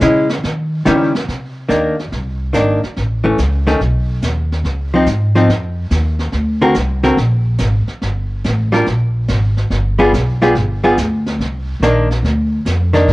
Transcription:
0.00 0.42 C#3 medium
0.00 0.27 G#3 medium
0.00 0.27 C#4 medium
0.00 0.27 E4 medium
0.00 snare medium
0.00 hi-hat pedal medium
0.29 snare soft
0.43 0.84 D#3 medium
0.43 brush sweep soft
0.43 snare soft
0.85 1.27 C#3 medium
0.85 1.11 D#3 medium
0.85 1.11 G3 medium
0.85 1.11 C#4 medium
0.85 1.12 E4 medium
0.85 snare medium
0.85 hi-hat pedal medium
1.15 snare medium
1.28 1.69 C3 medium
1.28 brush sweep soft
1.28 snare soft
1.69 2.11 D#2 medium
1.69 1.95 D#3 soft
1.69 1.95 A#3 soft
1.69 1.95 D4 soft
1.69 snare soft
1.69 hi-hat pedal soft
1.99 snare soft
2.12 2.53 C2 medium
2.12 brush sweep soft
2.12 snare soft
2.53 2.81 G#1 medium
2.53 2.79 D#3 soft
2.53 2.80 A#3 soft
2.53 2.80 D4 soft
2.53 snare soft
2.53 hi-hat pedal medium
2.83 muted upright bass stroke soft
2.83 snare soft
2.96 3.38 A1 medium
2.96 brush sweep soft
2.96 snare soft
3.24 3.37 E3 medium
3.24 3.37 A3 medium
3.24 3.37 C#4 medium
3.38 3.79 C#2 medium
3.38 snare soft
3.38 hi-hat pedal medium
3.67 3.79 D#3 soft
3.67 3.80 A3 soft
3.67 3.80 C#4 medium
3.67 snare soft
3.80 4.21 B1 medium
3.80 brush sweep soft
3.80 snare soft
4.22 4.63 D#2 medium
4.22 snare medium
4.22 hi-hat pedal soft
4.52 snare soft
4.64 5.05 C#2 medium
4.64 brush sweep soft
4.64 snare soft
4.94 5.06 F3 soft
4.94 5.07 C4 medium
4.94 5.07 D#4 medium
5.06 5.47 G#2 medium
5.06 snare soft
5.06 hi-hat pedal soft
5.36 5.48 F3 medium
5.36 5.48 C4 soft
5.36 5.49 D#4 medium
5.36 snare soft
5.48 5.89 F2 medium
5.48 brush sweep soft
5.48 snare soft
5.91 6.32 D#2 medium
5.91 snare medium
5.91 hi-hat pedal medium
6.19 snare soft
6.32 6.74 D2 medium
6.32 brush sweep soft
6.32 snare soft
6.62 6.74 D3 medium
6.62 6.74 C4 medium
6.62 6.75 F#4 medium
6.62 6.74 A#4 medium
6.74 7.16 C2 medium
6.74 snare soft
6.74 hi-hat pedal soft
7.03 7.16 D3 soft
7.03 7.16 C4 medium
7.03 7.16 F#4 medium
7.03 7.17 A#4 medium
7.03 snare soft
7.17 7.58 A#1 medium
7.17 brush sweep soft
7.17 snare soft
7.58 7.86 G#1 medium
7.58 snare medium
7.58 hi-hat pedal medium
7.87 muted upright bass stroke soft
7.87 snare soft
8.02 8.43 G1 medium
8.02 brush sweep soft
8.02 snare soft
8.44 8.86 A1 medium
8.44 snare soft
8.44 hi-hat pedal soft
8.72 8.85 G3 soft
8.72 8.85 D4 soft
8.72 8.85 F4 soft
8.72 8.86 A#4 soft
8.72 snare soft
8.86 9.27 A#1 medium
8.86 brush sweep soft
8.86 snare soft
9.28 9.70 G#1 medium
9.28 snare medium
9.28 hi-hat pedal soft
9.57 snare soft
9.70 10.11 G1 medium
9.70 brush sweep soft
9.70 snare soft
9.99 10.11 G3 medium
9.99 10.12 B3 medium
9.99 10.12 F4 medium
9.99 10.12 G#4 medium
10.13 10.54 B1 medium
10.13 snare soft
10.13 hi-hat pedal medium
10.41 10.54 G3 medium
10.41 10.54 B3 soft
10.41 10.54 F4 medium
10.41 10.55 G#4 medium
10.41 snare soft
10.55 10.96 G1 medium
10.55 brush sweep soft
10.55 snare soft
10.83 10.96 G3 soft
10.83 10.96 B3 medium
10.83 10.96 F4 medium
10.83 10.97 G#4 medium
10.97 11.38 D2 medium
10.97 snare medium
10.97 hi-hat pedal medium
11.26 snare soft
11.38 11.79 C2 medium
11.38 brush sweep soft
11.38 snare soft
11.80 12.21 A#1 medium
11.80 12.07 D#3 medium
11.80 12.08 A#3 medium
11.80 12.08 D4 medium
11.80 snare soft
11.80 hi-hat pedal soft
12.11 snare soft
12.23 12.64 D2 medium
12.23 brush sweep soft
12.23 snare soft
12.65 13.06 F2 medium
12.65 snare medium
12.65 hi-hat pedal medium
12.94 13.13 D#3 medium
12.94 13.13 A#3 medium
12.94 13.13 D4 medium
12.94 snare soft
13.08 13.13 G2 medium
13.08 brush sweep soft
13.08 snare soft

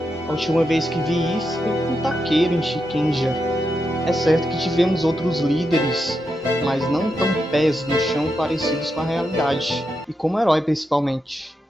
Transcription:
0.00 2.78 E1 medium
0.00 0.98 E2 medium
0.00 2.79 E2 medium
0.00 2.64 G3 medium
0.00 2.81 G3 soft
0.00 2.64 E4 medium
0.00 2.81 F#4 soft
0.00 2.78 B4 soft
0.00 2.79 B4 medium
0.00 2.78 F#5 soft
0.00 2.81 F#5 soft
0.00 5.31 F#5 soft
0.00 3.43 G#5 soft
0.00 0.97 F#6 soft
0.30 2.42 E6 soft
2.11 4.23 F#6 medium
2.81 5.67 E1 soft
2.81 5.68 E2 medium
2.81 5.67 G3 medium
2.81 5.68 G3 medium
2.81 5.67 E4 medium
2.81 5.67 F#4 soft
2.81 5.67 B4 soft
2.81 5.68 B4 medium
2.81 5.67 F#5 medium
2.81 5.67 F#5 soft
3.43 4.59 G5 soft
5.71 5.78 E1 medium
5.71 5.79 E2 medium
5.71 5.97 A3 medium
5.71 5.97 C4 soft
5.71 8.60 E4 soft
5.71 10.04 A4 soft
5.71 5.89 A4 medium
5.71 5.88 C5 medium
5.71 8.61 C5 soft
5.71 5.88 E5 medium
5.71 10.04 E6 soft
5.71 10.04 F6 soft
6.07 6.15 E1 soft
6.07 6.15 E2 soft
6.07 6.15 A4 soft
6.07 6.15 C5 soft
6.26 6.34 E2 soft
6.26 6.34 E4 soft
6.26 6.33 A4 soft
6.26 6.34 A4 soft
6.44 6.51 E1 medium
6.44 6.51 E2 medium
6.44 6.61 A4 soft
6.44 6.60 C5 soft
6.44 6.60 E5 medium
6.62 6.69 E2 soft
6.62 6.70 E4 soft
6.62 6.69 A4 soft
6.80 6.87 E1 soft
6.80 6.88 E2 soft
6.80 6.87 A4 soft
6.80 6.88 A4 soft
6.80 6.88 C5 medium
6.80 8.93 B5 medium
6.99 7.06 E2 soft
6.99 7.06 E4 soft
6.99 7.06 A4 soft
6.99 7.07 A4 soft
7.15 7.23 E1 medium
7.15 7.24 E2 medium
7.15 7.42 A3 medium
7.15 7.41 C4 medium
7.15 7.33 A4 medium
7.15 7.33 C5 medium
7.15 7.33 E5 medium
7.34 7.42 E2 soft
7.34 7.42 E4 medium
7.34 7.41 A4 medium
7.34 7.42 A4 soft
7.52 7.59 E1 soft
7.52 7.60 E2 soft
7.52 7.60 A4 soft
7.52 7.61 A4 soft
7.52 7.60 C5 soft
7.89 7.96 E1 medium
7.89 7.96 E2 medium
7.89 8.06 A4 medium
7.89 8.06 C5 medium
7.89 8.06 E5 medium
8.07 8.14 E2 soft
8.07 8.15 E4 soft
8.07 8.14 A4 soft
8.07 8.15 A4 soft
8.25 8.32 E1 soft
8.25 8.32 E2 soft
8.25 8.32 A4 soft
8.25 8.33 A4 medium
8.25 8.32 C5 soft
8.43 8.50 E2 medium
8.43 8.51 E4 soft
8.43 8.50 A4 soft
8.43 8.51 A4 soft
8.60 8.68 E1 medium
8.60 8.68 E2 medium
8.60 8.86 A3 medium
8.60 8.86 D4 medium
8.60 8.78 A4 medium
8.60 10.04 B4 soft
8.60 8.78 B4 medium
8.60 10.04 D5 soft
8.60 8.77 D5 medium
8.97 9.04 E1 soft
8.97 9.04 E2 soft
8.97 9.05 A4 soft
8.97 9.06 A4 soft
8.97 9.04 B4 soft
9.14 9.23 E2 soft
9.14 9.22 F#4 soft
9.14 9.23 A4 soft
9.14 9.24 A4 soft
9.32 9.41 E1 medium
9.32 9.40 E2 medium
9.32 9.51 A4 soft
9.32 9.49 B4 soft
9.32 9.50 D5 medium
9.51 9.59 E2 soft
9.51 9.58 F#4 soft
9.51 9.59 A4 soft
9.69 9.77 E1 soft
9.69 9.77 E2 soft
9.69 9.77 A4 soft
9.69 9.77 B4 soft
9.69 10.04 A5 soft
9.88 9.95 E2 soft
9.88 9.95 F#4 soft
9.88 9.95 A4 soft
9.88 9.96 A4 soft

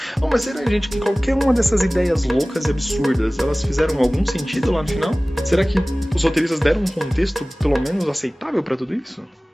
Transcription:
0.17 0.26 B1 loud
0.17 0.30 C#4 medium
0.17 kick loud
0.17 shaker soft
0.31 cross-stick medium
0.42 0.56 B3 medium
0.42 shaker medium
0.57 shaker soft
0.66 0.80 G#3 medium
0.66 kick loud
0.66 cross-stick medium
0.66 shaker soft
0.91 1.00 F#1 medium
0.91 0.99 G#4 loud
0.91 shaker medium
1.06 cross-stick medium
1.06 shaker medium
1.16 2.09 B1 loud
1.16 1.29 C#4 medium
1.16 kick loud
1.16 shaker soft
1.41 1.55 C#5 medium
1.41 cross-stick medium
1.41 shaker medium
1.56 shaker medium
1.66 1.80 G#4 medium
1.66 kick loud
1.66 shaker soft
1.80 cross-stick medium
1.90 1.98 C#4 medium
1.90 shaker medium
2.05 shaker soft
2.15 2.29 C#4 medium
2.15 kick loud
2.15 shaker soft
2.30 cross-stick medium
2.40 2.54 B3 medium
2.40 shaker medium
2.55 shaker medium
2.65 2.79 G#3 medium
2.65 kick loud
2.65 cross-stick medium
2.65 shaker soft
2.90 2.99 F#1 medium
2.90 2.98 G#4 loud
2.90 shaker medium
3.04 cross-stick medium
3.04 shaker soft
3.14 3.28 C#4 medium
3.14 kick loud
3.14 shaker soft
3.39 3.94 B1 medium
3.39 3.53 C#5 medium
3.39 cross-stick medium
3.39 shaker loud
3.54 shaker medium
3.64 3.78 G#4 medium
3.64 kick loud
3.64 shaker soft
3.79 cross-stick medium
3.89 3.97 C#4 loud
3.89 shaker medium
4.04 4.10 F#1 medium
4.04 shaker medium
4.14 4.22 C#2 loud
4.14 4.27 C#4 medium
4.14 kick loud
4.14 shaker soft
4.28 cross-stick medium
4.38 4.52 B3 medium
4.38 muted conga medium
4.38 shaker medium
4.53 high conga loud
4.53 low conga medium
4.53 shaker medium
4.63 4.77 G#3 medium
4.63 kick loud
4.63 cross-stick medium
4.63 shaker soft
4.88 4.97 G#1 medium
4.88 4.96 G#4 loud
4.88 muted conga soft
4.88 high conga loud
4.88 low conga loud
4.88 shaker medium
5.03 cross-stick medium
5.03 shaker medium
5.13 6.05 C#2 loud
5.13 5.26 C#4 medium
5.13 kick loud
5.13 shaker soft
5.28 muted conga soft
5.37 5.51 C#5 medium
5.37 cross-stick medium
5.37 low conga medium
5.37 shaker loud
5.52 high conga loud
5.52 shaker medium
5.62 5.76 G#4 medium
5.62 kick loud
5.62 muted conga soft
5.62 high conga loud
5.62 shaker soft
5.77 cross-stick medium
5.87 5.95 C#4 loud
5.87 shaker medium
6.02 muted conga medium
6.02 shaker medium
6.12 kick loud
6.12 shaker soft
6.27 cross-stick medium
6.37 shaker medium
6.52 shaker medium
6.62 kick loud
6.62 cross-stick medium
6.62 shaker soft
6.87 shaker medium
7.01 cross-stick medium
7.01 shaker medium
7.11 kick loud
7.11 shaker soft
7.36 cross-stick medium
7.36 shaker loud
7.51 shaker medium
7.61 kick loud
7.61 shaker soft
7.75 cross-stick loud
7.86 shaker loud
8.00 shaker medium

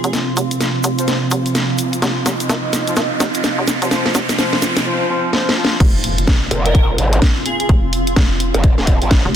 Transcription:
0.00 4.82 C4 medium
0.00 4.86 C4 medium
0.00 4.82 F4 medium
0.00 4.86 F4 medium
0.00 1.98 F5 medium
0.00 4.86 F5 medium
0.00 4.86 C6 medium
0.00 riser medium
0.04 0.35 F1 medium
0.04 0.10 G#4 medium
0.04 closed hi-hat medium
0.04 shaker soft
0.13 snare medium
0.13 closed hi-hat medium
0.13 shaker soft
0.37 0.59 F1 loud
0.37 open hi-hat loud
0.37 shaker medium
0.51 closed hi-hat medium
0.51 shaker soft
0.61 snare medium
0.61 closed hi-hat medium
0.61 shaker soft
0.84 1.30 F1 medium
0.84 open hi-hat loud
0.84 shaker medium
0.98 1.16 F3 medium
0.98 1.16 C4 medium
0.98 1.16 F4 medium
0.98 1.16 C5 medium
0.98 closed hi-hat medium
0.98 shaker medium
1.08 snare medium
1.08 closed hi-hat medium
1.08 shaker soft
1.31 1.54 F1 loud
1.31 open hi-hat loud
1.31 shaker medium
1.46 open hi-hat medium
1.46 shaker soft
1.55 snare medium
1.55 closed hi-hat medium
1.55 shaker soft
1.78 open hi-hat loud
1.78 shaker medium
1.93 closed hi-hat medium
1.93 shaker medium
2.02 2.24 F1 loud
2.02 4.83 D#5 medium
2.02 snare medium
2.02 closed hi-hat soft
2.02 shaker soft
2.26 2.48 F1 loud
2.26 snare medium
2.26 open hi-hat loud
2.26 shaker loud
2.40 closed hi-hat medium
2.40 shaker medium
2.49 2.72 G#1 loud
2.49 snare medium
2.49 closed hi-hat soft
2.49 shaker soft
2.73 snare medium
2.73 open hi-hat loud
2.73 shaker medium
2.87 2.95 F3 medium
2.87 2.95 C4 medium
2.87 2.95 F4 medium
2.87 2.95 C5 medium
2.87 closed hi-hat medium
2.87 shaker soft
2.96 3.19 G#1 medium
2.96 snare medium
2.96 closed hi-hat soft
2.96 shaker soft
3.20 3.56 F1 loud
3.20 snare medium
3.20 open hi-hat loud
3.20 shaker medium
3.34 closed hi-hat medium
3.34 shaker medium
3.44 snare medium
3.44 open hi-hat medium
3.44 shaker soft
3.58 3.80 F1 medium
3.68 snare medium
3.68 open hi-hat loud
3.68 shaker loud
3.82 4.13 F1 medium
3.82 3.90 F3 medium
3.82 3.90 C4 medium
3.82 3.90 F4 medium
3.82 3.90 C5 medium
3.82 closed hi-hat medium
3.82 shaker soft
3.91 4.11 F3 medium
3.91 4.11 C4 medium
3.91 4.11 F4 medium
3.91 4.11 C5 medium
3.91 snare medium
3.91 closed hi-hat soft
3.91 shaker soft
4.06 snare medium
4.15 4.37 F1 loud
4.15 snare medium
4.15 open hi-hat loud
4.15 shaker loud
4.29 snare medium
4.29 closed hi-hat medium
4.29 shaker medium
4.38 4.58 F3 medium
4.38 4.58 C4 medium
4.38 4.58 F4 medium
4.38 4.58 C5 medium
4.38 snare loud
4.38 closed hi-hat medium
4.38 shaker soft
4.53 snare medium
4.62 snare medium
4.62 open hi-hat loud
4.62 shaker medium
4.77 snare medium
4.77 closed hi-hat medium
4.77 shaker soft
4.86 5.05 F3 medium
4.86 5.05 C4 medium
4.86 5.05 F4 medium
4.86 5.05 C5 medium
5.09 5.29 F3 medium
5.09 5.29 C4 medium
5.09 5.29 F4 medium
5.09 5.29 C5 medium
5.33 5.53 F3 medium
5.33 5.53 C4 medium
5.33 5.53 F4 medium
5.33 5.53 C5 medium
5.33 snare medium
5.49 snare medium
5.57 5.76 F3 medium
5.57 5.76 C4 medium
5.57 5.76 F4 medium
5.57 5.76 C5 medium
5.65 snare loud
5.80 6.26 F1 loud
5.80 9.36 C4 medium
5.80 9.36 F4 medium
5.80 9.36 F5 medium
5.80 kick loud
5.80 closed hi-hat medium
5.80 crash loud
5.80 impact medium
5.95 9.36 F5 medium
6.03 9.36 F4 medium
6.03 9.36 C6 medium
6.03 open hi-hat loud
6.18 closed hi-hat medium
6.27 kick loud
6.27 snare loud
6.27 closed hi-hat medium
6.51 6.97 F1 loud
6.51 open hi-hat loud
6.66 6.84 A#4 medium
6.66 closed hi-hat medium
6.75 kick loud
6.75 closed hi-hat medium
6.98 7.20 G#1 loud
6.98 open hi-hat loud
7.13 closed hi-hat medium
7.22 kick loud
7.22 snare loud
7.22 open hi-hat medium
7.46 7.55 G#4 medium
7.46 open hi-hat loud
7.60 7.66 G#4 medium
7.60 closed hi-hat medium
7.69 8.15 F1 loud
7.69 kick loud
7.69 closed hi-hat medium
7.93 open hi-hat loud
8.07 closed hi-hat medium
8.16 8.52 F1 medium
8.16 kick loud
8.16 snare loud
8.16 closed hi-hat medium
8.40 open hi-hat loud
8.54 8.76 F1 loud
8.54 closed hi-hat medium
8.64 kick loud
8.64 closed hi-hat medium
8.78 8.99 D#1 loud
8.78 snare soft
8.87 kick medium
8.87 open hi-hat loud
9.02 9.23 G#1 medium
9.02 open hi-hat medium
9.11 kick loud
9.11 snare loud
9.11 closed hi-hat medium
9.25 9.36 F1 medium

